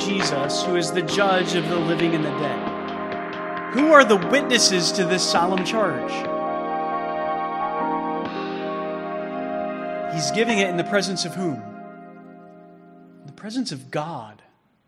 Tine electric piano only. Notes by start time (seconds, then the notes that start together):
Already playing: F3 G#3 C4 D#4 G4 G#4
0.20 F5
0.44 D#5
0.64 C5
0.89 G#4
1.07 F3 G#3 C4 D#4
1.12 G4
1.76 F3 G#3 C4 D#4
1.81 G4
4.20 F3 A#3 C#4 D#4
4.25 G4
5.34 F3 A#3 C#4 D#4
5.39 F4
6.02 C#5
6.26 D#5
6.47 F5
6.71 G5
6.92 F5
7.16 D#5
7.37 G5
7.61 G#5
7.79 F3 A#3 C#4 D#4 A#5
7.84 A#4
8.16 F3
8.21 G#3
8.26 C4
8.31 D#4
8.36 G4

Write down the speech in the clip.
Jesus, who is the judge of the living and the dead. Who are the witnesses to this solemn charge? He's giving it in the presence of whom? In the presence of God